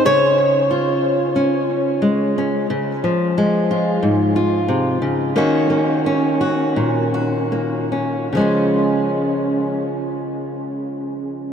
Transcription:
0.05 2.65 C#3 medium
0.05 2.69 C#5 loud
0.71 2.66 F4 soft
1.36 2.36 C#4 soft
2.02 2.65 G#3 medium
2.38 2.66 C#4 soft
2.70 3.03 C#3 medium
3.04 5.32 F3 medium
3.38 5.36 G#3 medium
3.71 4.35 F4 medium
4.03 5.32 G#2 medium
4.36 5.32 F4 medium
4.68 5.01 C3 medium
5.02 5.35 C#3 medium
5.36 8.32 D#3 medium
5.36 5.69 A#3 medium
5.36 6.05 C#4 medium
5.36 6.40 F#4 medium
5.70 7.51 A#3 medium
6.06 7.91 C#4 medium
6.41 7.13 F#4 medium
6.76 8.32 A#2 medium
7.14 8.28 F#4 medium
7.52 8.27 A#3 soft
7.92 8.27 C#4 soft
8.33 11.52 C#3 soft
8.33 11.52 F3 soft
8.37 11.52 G#3 soft
8.37 11.52 C#4 soft
8.41 11.52 F4 soft

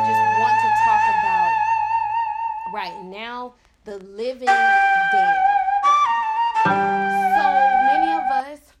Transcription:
0.00 2.00 A2 medium
0.00 2.99 A5 medium
4.47 5.77 G5 medium
5.83 6.07 D6 medium
6.05 6.24 A#5 medium
6.23 6.38 A5 medium
6.37 6.50 A#5 medium
6.54 6.68 A5 medium
6.65 8.40 G3 soft
6.65 8.40 G5 medium

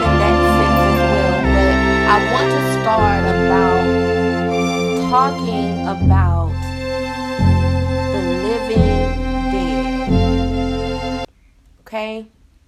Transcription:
0.00 1.40 D2 soft
0.00 1.40 C4 soft
0.00 1.44 F4 soft
0.00 1.40 F5 soft
0.04 0.92 D2 soft
0.04 0.98 D5 medium
0.04 1.40 A5 soft
0.96 1.46 C5 soft
1.44 2.97 C2 soft
1.44 2.42 C2 soft
1.44 2.95 C4 soft
1.44 2.94 G4 soft
1.44 2.47 A4 medium
1.44 2.98 E5 soft
1.44 2.98 A#5 soft
2.46 2.97 G4 soft
2.97 3.97 F1 soft
2.97 5.79 F2 soft
2.97 5.79 C4 soft
2.97 4.48 F4 soft
2.97 5.24 A4 soft
2.97 5.79 F5 soft
2.97 4.39 A5 soft
4.50 4.98 D6 soft
5.02 5.54 C6 soft
5.53 6.02 G5 soft
6.03 7.23 F1 soft
6.03 7.23 F2 soft
6.49 7.83 C4 soft
6.49 7.84 C5 soft
6.49 7.84 A5 soft
7.40 8.58 F1 soft
7.40 8.59 F2 soft
7.87 8.75 C4 soft
7.87 8.75 C5 soft
7.87 8.75 A5 soft
8.76 9.92 E1 soft
8.76 9.92 E2 soft
8.76 9.19 C4 soft
8.76 9.19 C5 soft
8.76 9.20 G5 soft
9.20 10.07 C4 soft
9.20 10.07 C5 soft
9.20 10.08 G5 soft
10.08 11.25 F1 soft
10.08 11.25 F2 soft
10.08 10.53 C4 soft
10.08 10.53 A4 soft
10.08 10.52 F5 soft
10.53 11.25 C4 soft
10.53 11.25 A4 soft
10.53 11.25 F5 soft

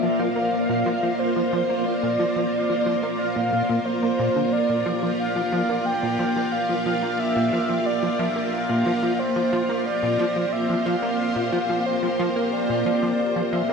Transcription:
0.00 0.09 F3 medium
0.00 13.72 A#3 medium
0.00 13.72 F4 medium
0.00 13.72 A#4 medium
0.00 4.52 C5 medium
0.00 4.56 D5 medium
0.00 0.21 E5 loud
0.19 0.29 F3 loud
0.19 1.21 F5 loud
0.36 0.51 A#3 medium
0.69 0.84 A#2 medium
0.86 0.92 F3 loud
1.03 1.13 F3 medium
1.19 1.87 C5 loud
1.36 1.42 F3 medium
1.53 1.63 F3 medium
1.70 1.84 A#3 medium
1.85 3.18 D5 loud
2.03 2.17 A#2 medium
2.19 2.25 F3 loud
2.36 2.46 F3 medium
2.69 2.75 F3 medium
2.86 2.96 F3 loud
3.03 3.17 A#3 medium
3.19 3.87 F5 loud
3.36 3.51 A#2 medium
3.53 3.62 A#2 medium
3.69 3.79 A#2 loud
3.85 4.54 C5 loud
4.03 4.12 A#3 medium
4.19 4.29 A#2 loud
4.36 4.46 D3 medium
4.52 13.72 G4 medium
4.52 5.18 D5 loud
4.52 9.85 D5 medium
4.69 4.84 A#2 medium
4.86 4.92 F3 loud
5.03 5.12 F3 medium
5.19 5.87 F5 loud
5.36 5.42 F3 medium
5.52 5.62 F3 loud
5.69 5.84 A#3 medium
5.86 6.53 G5 loud
6.03 6.17 A#2 medium
6.19 6.25 F3 loud
6.36 6.46 F3 medium
6.52 6.85 F5 loud
6.69 6.75 F3 medium
6.86 6.96 F3 loud
6.86 7.21 F5 loud
7.02 7.17 A#3 medium
7.19 7.87 E5 loud
7.36 7.51 A#2 medium
7.53 7.58 F3 loud
7.69 7.79 F3 medium
7.86 8.21 D5 loud
8.03 8.08 F3 medium
8.19 8.29 F3 loud
8.19 8.54 E5 loud
8.36 8.51 A#3 medium
8.53 9.21 F5 loud
8.69 8.84 A#2 medium
8.86 8.92 F3 loud
9.03 9.12 F3 medium
9.19 9.85 C5 loud
9.36 9.42 F3 medium
9.53 9.62 F3 loud
9.69 9.84 A#3 medium
9.86 13.72 C5 medium
9.86 10.54 D5 loud
10.03 10.17 A#2 medium
10.19 10.25 F3 loud
10.36 10.46 F3 medium
10.52 10.87 E5 loud
10.69 10.75 F3 medium
10.86 10.96 F3 loud
10.86 11.87 F5 loud
11.02 11.17 A#3 medium
11.36 11.51 A#2 medium
11.52 11.58 F3 loud
11.69 11.79 F3 medium
11.86 12.54 C5 medium
12.03 12.09 F3 medium
12.19 12.29 F3 loud
12.36 12.51 A#3 medium
12.53 12.85 D5 loud
12.69 12.84 A#2 medium
12.86 12.92 F3 loud
12.86 13.54 D5 medium
13.03 13.12 F3 medium
13.36 13.42 F3 medium
13.53 13.62 F3 loud
13.53 13.72 E5 loud
13.69 13.72 A#3 medium

